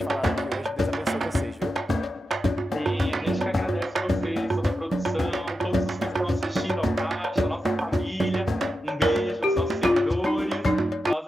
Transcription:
0.10 bombo rim, cowbell, djembe slap, high conga, shekere
0.24 bombo low, djembe slap, high conga, djembe bass, shekere
0.37 cowbell, djembe slap, djembe tone
0.52 djembe slap
0.65 bombo rim, cowbell, high conga
0.79 bombo rim, bombo low, cowbell, djembe tone, low conga, djembe bass, shekere
0.93 bombo rim, djembe slap, shekere
1.07 bombo rim, cowbell, djembe slap, high conga
1.21 bombo rim, djembe slap, djembe tone
1.34 bombo low, cowbell, djembe slap, djembe bass, shekere
1.48 djembe slap
1.62 cowbell, high conga, djembe tone, low conga
1.76 bombo rim, cowbell, djembe slap
1.89 bombo low, djembe slap, high conga, djembe bass, shekere
2.03 cowbell, high conga, djembe tone, shekere
2.31 bombo rim, cowbell, djembe slap, high conga
2.44 bombo low, cowbell, djembe slap, djembe tone, djembe bass, low conga, shekere
2.58 high conga, djembe tone
2.72 cowbell, djembe slap, high conga
2.86 bombo rim, djembe tone, djembe bass, shekere
2.99 bombo low, cowbell, djembe slap, djembe bass, shekere
3.13 djembe slap, high conga
3.26 bombo rim, cowbell, djembe slap, djembe tone, low conga
3.40 bombo rim, cowbell, high conga, djembe tone, shekere
3.54 bombo low, djembe slap, high conga, djembe bass, shekere
3.68 cowbell, djembe tone, djembe bass
3.82 djembe slap
3.95 bombo rim, cowbell, djembe slap, high conga
4.09 bombo low, cowbell, djembe slap, djembe tone, low conga, djembe bass, shekere
4.23 high conga, djembe tone
4.36 cowbell, djembe slap, high conga
4.50 bombo rim, djembe tone, djembe bass, shekere
4.64 bombo low, cowbell, djembe slap, djembe bass, shekere
4.78 djembe slap, high conga
4.91 bombo rim, cowbell, djembe slap, djembe tone, low conga
5.05 bombo rim, cowbell, djembe tone, shekere
5.19 bombo low, djembe slap, djembe tone, djembe bass, shekere
5.33 cowbell, djembe slap, djembe tone
5.48 djembe slap
5.60 bombo rim, cowbell, high conga, djembe tone
5.73 bombo low, cowbell, djembe slap, djembe tone, djembe bass, low conga, shekere
5.75 djembe tone
5.89 djembe slap
6.01 cowbell, djembe slap, high conga
6.15 bombo rim, djembe tone, shekere
6.28 bombo low, cowbell, djembe tone, djembe bass, shekere
6.42 djembe slap
6.56 bombo rim, cowbell, djembe slap, djembe tone, low conga
6.69 bombo rim, cowbell, djembe tone, high conga, shekere
6.83 bombo low, djembe slap, high conga, djembe tone, djembe bass, shekere
6.97 cowbell, djembe slap, djembe tone
7.11 djembe slap
7.24 bombo rim, cowbell, high conga
7.37 bombo low, cowbell, djembe slap, high conga, djembe tone, low conga, djembe bass, shekere
7.52 djembe slap
7.65 bombo rim, cowbell, djembe slap, high conga, djembe tone, shekere
7.79 bombo rim, djembe tone
7.92 bombo rim, bombo low, cowbell, djembe tone, djembe bass, shekere
8.06 high conga
8.20 bombo rim, cowbell, djembe slap, djembe tone, low conga, shekere
8.34 cowbell, djembe slap, high conga, djembe tone, shekere
8.47 bombo rim, bombo low, djembe slap, high conga, djembe bass, shekere
8.61 cowbell, djembe slap, djembe tone
8.88 bombo rim, cowbell
9.01 A#4, bombo low, cowbell, djembe slap, djembe bass, low conga, shekere
9.15 bombo rim, djembe slap, high conga
9.30 cowbell
9.43 G4, bombo rim, djembe slap, shekere
9.56 bombo low, cowbell, djembe tone, shekere
9.70 djembe slap, high conga
9.83 F4, bombo rim, cowbell, djembe slap, low conga, djembe bass, shekere
9.96 cowbell, djembe slap, high conga
10.10 bombo rim, bombo low, shekere
10.24 D#4, bombo rim, cowbell, djembe slap, high conga, shekere
10.38 djembe tone, high conga
10.51 bombo rim, cowbell, djembe slap, high conga
10.64 D#4, bombo low, cowbell, djembe slap, djembe bass, low conga, shekere
10.78 bombo rim, high conga, djembe tone
10.92 cowbell
11.05 F4, bombo rim, djembe slap, shekere

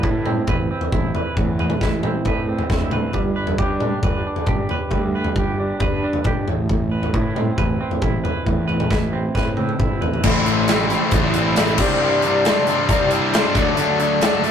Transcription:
Already playing: A2 B4
0.03 A2 E4, kick
0.26 C4, mid tom
0.47 A1 B4, kick, floor tom
0.71 C4
0.81 floor tom
0.92 A1 E4, kick, mid tom
1.15 B4, floor tom
1.37 E2 A2, kick, floor tom
1.59 B4, floor tom
1.70 floor tom, mid tom
1.81 A1 E4, kick, snare
2.03 C4, mid tom
2.25 A2 B4, kick, floor tom
2.49 C4
2.59 floor tom
2.70 D2 E4, kick, snare, floor tom
2.81 floor tom
2.91 B4, floor tom, mid tom
3.13 G1 G3, kick, floor tom
3.36 B4
3.47 floor tom
3.58 G2 G4, kick
3.80 D4, mid tom
4.03 G1 B4, kick, floor tom
4.27 D4
4.36 floor tom
4.46 G1 G4, kick, mid tom
4.69 B4, floor tom
4.91 D2 G3, kick, floor tom
5.15 B4
5.24 floor tom
5.36 G1 G4, kick
5.60 D4
5.80 G2 B4, kick, floor tom
6.04 D4
6.13 floor tom
6.24 G1 G4, kick, mid tom
6.48 A1 A2, floor tom
6.69 A2, kick, floor tom
6.92 B4
7.03 floor tom
7.14 A2 E4, kick
7.36 C4, mid tom
7.58 A1 B4, kick, floor tom
7.81 C4
7.91 floor tom
8.02 A1 E4, kick, mid tom
8.24 B4, floor tom
8.46 E2 A2, kick, floor tom
8.68 B4, floor tom
8.80 floor tom, mid tom
8.90 A1 E4, kick, snare
9.13 C4
9.35 A2 B4, kick, snare
9.57 C4, high tom
9.69 high tom
9.79 G1 E4, kick, mid tom
10.01 A1 B4, floor tom
10.14 floor tom
10.23 A1 A2 E3 A3 C4 E4, kick, crash
10.46 A3 C4 E4, closed hi-hat
10.68 E3 A3 C4 E4, snare, closed hi-hat
10.90 A2 E3 A3 C4 E4, closed hi-hat
11.11 A1 E3 A3 C4, kick, closed hi-hat
11.16 E4
11.34 C4 E4, closed hi-hat
11.38 A3
11.56 A2 E3 A3 C4, snare, closed hi-hat
11.60 E4
11.67 closed hi-hat
11.78 C2 C3 G3 C4 D4, kick, crash
12.00 C3 G3 C4 D4
12.22 G3 C4 D4, closed hi-hat
12.45 C3 G3 C4 D4, snare, closed hi-hat
12.67 C3 G3 C4 D4, closed hi-hat
12.89 C2 C3 G3 C4 D4, kick, closed hi-hat
13.11 C4 D4, closed hi-hat
13.15 G3
13.33 C3 G3 C4 D4, snare, closed hi-hat
13.46 snare
13.54 D2 D3 F#3 A3 D4, kick, closed hi-hat
13.77 D2 D3 F#3 A3 D4, closed hi-hat
13.98 F#3 A3 D4, closed hi-hat
14.20 D3 F#3 A3 D4, snare, closed hi-hat
14.42 D3 F#3 A3 D4, closed hi-hat

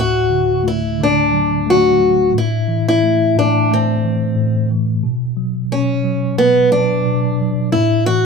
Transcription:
Already playing: D2 A2
0.00 F#4
0.30 D3
0.63 A3
0.68 E4
0.99 D3
1.03 D4
1.33 F#3
1.67 A3 F#4
1.99 F#3
2.34 A2
2.38 E4
2.68 E3
2.88 E4
3.03 A3
3.36 A2 D4
3.71 A3 C4
4.04 E3
4.36 A2
4.70 E3
5.03 B2
5.37 F#3
5.71 B2 C#4
6.04 F#3
6.38 B2 B3
6.72 F#3 D4
7.06 B2
7.41 F#3
7.72 A2 E4
8.06 E3 F#4

